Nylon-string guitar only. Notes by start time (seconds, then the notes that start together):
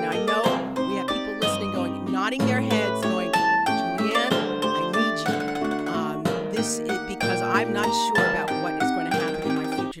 Already playing: D3 A#3 G4 A4
0.14 A#3 G4 A4
0.46 C3
0.78 C4 D#4 G4
1.10 C4 D#4 G4
1.42 G2
1.74 C4 D#4 G4
2.06 C4 D#4 G4
2.39 A2
2.70 A3 C#4 G4
3.03 A3 C#4 G4
3.36 E2
3.67 A3 C#4 G4
3.99 A3 C#4 G4
4.31 D3
4.63 A3 D4 G4
4.95 A3 D4 G4
5.28 D3
5.60 A3 D4 F#4
5.93 A3 D4 F#4
6.26 D#3
6.58 A#3 D#4 G4
6.90 A#3 D#4 G4
7.23 A#2
7.53 A#3 D#4 G4
7.85 A#3 D#4 G4
8.17 D#3
8.50 C4 D#4 G4
8.81 C4 D#4 G4
9.14 D#3
9.44 C4 D#4 G4
9.77 C4 D#4 G4